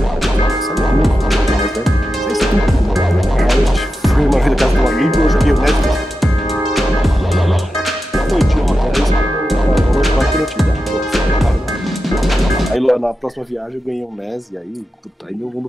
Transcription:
Already playing: F1
0.23 F1, clap, closed hi-hat
0.39 D#4 G4 G#4 C5
0.50 open hi-hat
0.77 F1, closed hi-hat
1.04 F1, kick, snare, closed hi-hat
1.20 closed hi-hat
1.32 clap, closed hi-hat
1.48 A#1 D#4 G4 G#4 C5 D#5, closed hi-hat
1.59 D#4 G4 G#4 C5, open hi-hat
1.75 closed hi-hat
1.86 D#4 G4 G#4 C5, kick, closed hi-hat
2.02 snare
2.14 C5, snare, closed hi-hat
2.30 G#4, closed hi-hat
2.41 F1 G#4, clap, closed hi-hat
2.57 D#4 G4 G#4 C5
2.68 kick, open hi-hat
2.84 F1
2.95 F2 D#4 G4 G#4 C5, closed hi-hat
3.23 F1, closed hi-hat
3.38 D#4 G4 G#4 C5, closed hi-hat
3.50 clap, closed hi-hat
3.67 closed hi-hat
3.77 D#4 G4 G#4 C5, open hi-hat
3.93 closed hi-hat
4.04 F1 D#4 G4 G#4 C5, kick, closed hi-hat
4.21 snare
4.32 snare, closed hi-hat
4.59 F1, clap, closed hi-hat
4.75 D#4 G4 G#4 C5
4.86 open hi-hat
5.13 F1, closed hi-hat
5.41 F1, kick, snare, closed hi-hat
5.56 closed hi-hat
5.68 clap, closed hi-hat
5.83 A#1 D#4 G4 G#4 C5 D#5, closed hi-hat
5.95 D#4 G4 G#4 C5, open hi-hat
6.11 closed hi-hat
6.22 D#4 G4 G#4 C5, kick, closed hi-hat
6.38 snare
6.49 snare, closed hi-hat
6.65 C5
6.77 F1 C5, clap, closed hi-hat
6.93 D#4 G4 G#4 C5
7.04 kick, open hi-hat
7.20 F2
7.32 D#4 G4 G#4 C5, closed hi-hat
7.59 closed hi-hat
7.75 D#4 G4 G#4 C5 D#5, closed hi-hat
7.86 D#5, clap, closed hi-hat
8.02 closed hi-hat
8.13 D#1 D#4 G4 G#4 C5, open hi-hat
8.30 closed hi-hat
8.41 F1 D#4 G4 G#4 C5, kick, closed hi-hat
8.56 snare
8.68 snare, closed hi-hat
8.95 F1, clap, closed hi-hat
9.12 D#4 G4 G#4 C5
9.50 F1, closed hi-hat
9.77 F1, kick, snare, closed hi-hat
9.93 closed hi-hat
10.04 clap, closed hi-hat
10.20 A#1 D#4 G4 G#4 C5 D#5, closed hi-hat
10.32 D#4 G4 G#4 C5, open hi-hat
10.48 closed hi-hat
10.59 D#4 G4 G#4 C5, kick, closed hi-hat
10.75 snare
10.86 C5, snare, closed hi-hat
11.02 G#4
11.14 F1 G#4, clap, closed hi-hat
11.30 D#4 G4 G#4 C5
11.41 kick, open hi-hat
11.68 D#4 G4 G#4 C5, snare, closed hi-hat
11.74 snare
11.77 snare
11.84 snare
11.86 snare
11.92 snare, closed hi-hat
12.05 snare
12.11 F1 D#4 G4 G#4 C5
12.17 closed hi-hat
12.23 snare, closed hi-hat
12.31 clap
12.39 snare, closed hi-hat
12.50 G#1 D#4 G4 G#4 C5, open hi-hat
12.59 snare
12.66 closed hi-hat

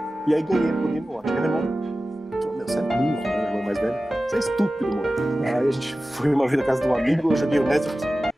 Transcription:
Already playing: G3 A#3 C4 D#4 A#4 A5
0.52 G3 A#3 C4 D#4 A#4
1.24 G#3 B3 C#4 F#4 A#4
1.61 G3 A#3 F4
2.32 A4
2.67 G3 A#3 F4 D5
2.90 F5
3.25 D#5
3.75 D5
4.11 C5
4.32 A#4
4.46 A#4
4.83 G4
5.04 A#4
5.17 C3 A#3 D#4
6.61 C5
6.81 D5
6.95 D#5
7.30 F3 A3 D#4 D5
7.52 C5
7.66 D5
8.02 D#5
8.24 F5

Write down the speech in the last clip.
E aí ganhei por Game Watch. Aí meu irmão falou, meu, você é burro, né? Meu irmão é mais velho. Você é estúpido, moleque. Aí a gente foi uma vez na casa de um amigo, eu joguei o NES e eu falei assim,